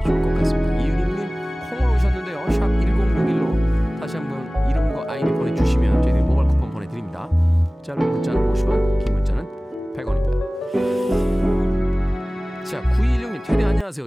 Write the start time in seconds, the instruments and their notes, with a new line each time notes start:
0.05 sub bass E1, upright piano E3 G#3 C#4, analog synth pad F#4 F#5 G#5 C#6
0.09 upright piano F#4
0.38 upright piano E3 G#3 C#4 D#4
0.76 sub bass F#1
1.79 sub bass B1
2.47 sub bass A1, upright piano E3 A3 C#4 G#4, analog synth pad A3
3.15 upright piano E3 A3 C4 F#4
3.24 upright piano C#4
3.52 sub bass A1
4.54 sub bass G#1, tine electric piano C#5 F#5
4.76 tine electric piano B4 E5
4.89 tine electric piano A4 D#5
5.11 tine electric piano G#4 C#5
5.22 upright piano E3 A3 C#4, tine electric piano F#4 B4
5.26 upright piano G#4
5.45 tine electric piano E4 A4
5.57 sub bass B1, upright piano E3 B3 C#4 A4
5.91 upright piano E3 B3 C#4
5.95 upright piano D#4
6.27 sub bass C#2
7.31 sub bass E2
7.97 upright piano E3 B3 C#4 A4
8.32 sub bass G1, upright piano G3 B3 F#4 A4
8.67 upright piano G3 B3 F#4 A4
9.04 sub bass G1
9.72 tine electric piano E4 A4
10.07 sub bass F#1, tine electric piano G4 C#5
10.27 tine electric piano F#4 B4
10.41 tine electric piano G4 C#5
10.61 tine electric piano A4 D5
10.73 upright piano G3 B3 F#4 B4
11.09 sub bass E1, upright piano F#3 C#4 E4 G#4, analog synth pad F#4 E5 G#5 C#6
11.42 upright piano F#3 C#4 E4
11.46 upright piano G#4
11.81 sub bass F#1
12.84 sub bass B1
13.49 sub bass A1, upright piano E3 A3 C#4, analog synth pad A3 C#5
13.53 upright piano G#4